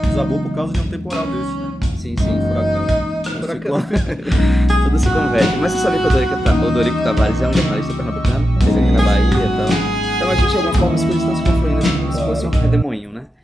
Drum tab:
HH |x-xx-x|x-xx-x|xxxxxx|xxxxxx|
SD |---r--|---r--|---o--|---o--|
BD |o-o--o|o-o--o|o-o--o|o-o--o|

HH |xxxxxx|xxxxxx|
SD |---o--|---o--|
BD |o-o--o|o-o--o|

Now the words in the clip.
desabou por causa de um temporal desse, né? Sim, De um sim. furacão. Um furacão. Tudo se converge. Mas você sabia que o Dorico, Ta- o Dorico Tavares é um jornalista pernambucano? Teve aqui Sim, na sim, Bahia e sim, tal. sim. Então a gente, de alguma forma, as coisas estão se confluindo assim como se Claro, fosse um redemoinho, né?